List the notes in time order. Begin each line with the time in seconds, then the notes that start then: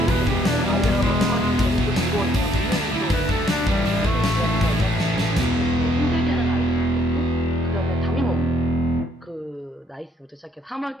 Already playing: E4
0.07 E1 E2 B2 E3 B4, kick, open hi-hat
0.27 E1 E2 B2 E3 G4, kick
0.45 E1 E2 B2 E3 D4, snare, open hi-hat
0.64 E1 E2 B2 E3 G3
0.83 E1 E2 B2 E3, kick, open hi-hat
1.02 E1 E2 B2 E3 G#3, kick
1.21 E1 E2 B2 E3, snare, open hi-hat
1.40 E1 E2 B2 E3
1.59 E1 E2 B2 E3, kick, open hi-hat
1.78 E1 E2 B2 E3, kick
1.96 E1 E2 B2 E3, snare, open hi-hat
2.16 E1 E2 B2 E3
2.34 D2 D3 A3 D4, kick, open hi-hat
2.53 D2 D3 A3 D4, kick
2.72 D2 D3 A3 D4, snare, open hi-hat
2.91 D2 D3 A3 D4 E4
3.10 D2 D3 A3 D4 B4, kick, open hi-hat
3.29 D2 D3 A3 D4 A4, kick
3.48 D2 D3 A3 D4, snare, open hi-hat
3.66 A1 A2 E3 G3 A3, kick
3.86 A1 A2 E3 A3, open hi-hat
4.05 A1 A2 E3 A3, kick
4.24 A1 A2 E3 A3, snare, open hi-hat
4.42 A1 A2 E3 A3
4.61 A1 A2 E3 A3, kick, open hi-hat
4.80 A1 A2 E3 A3, kick
4.99 A1 A2 E3 A3, snare
5.18 A1 A2 E3 A3, snare
5.36 E1 E2 B2, snare, floor tom, crash
5.41 E3